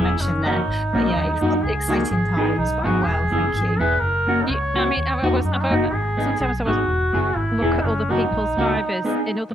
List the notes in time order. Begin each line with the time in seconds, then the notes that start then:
Already playing: E4
0.00 E1 B3 E4 G#4
0.20 F#1 C#4
0.46 A#3 C#4 D#4 F#4
0.68 G#1
0.93 A#1 A#3 C#4 F#4
1.16 D#2
1.41 F#2 A#3 D#4 F#4
1.63 C#2 G#4
1.88 A#3 D#4 F#4
2.11 G#1 G#4
2.36 B3 D#4 G#4
2.58 B1 D#4
2.84 G#1 B3 D#4 F#4 G#4
3.06 E1 G#4
3.31 F#1 B3 E4 G#4
3.54 G#1
3.79 E1 B3 E4 G#4 B4
4.01 F#1 A#4
4.27 A#3 C#4 F#4
4.43 D#4
4.49 C#2 C#5
4.74 A#3 C#4 F#4
4.97 D#2
5.22 E2 A#3 D#4 F#4
5.44 F#2 D#4
5.53 C#4
5.61 D#4
5.70 F#1 A#3 D#4 F#4
5.92 G#1 G#4
6.17 B3 D#4 G#4
6.40 B1 G#4
6.65 G#1 B3 D#4 F#4 G#4
6.88 E1
7.13 F#1 B3 E4 G#4
7.36 G#1 E4
7.61 E1 B3 E4 G#4
7.84 F#1 C#4
8.09 A#3 C#4 D#4 F#4
8.31 A#1
8.57 C#2 A#3 C#4 F#4
9.04 B3 D#4 G#4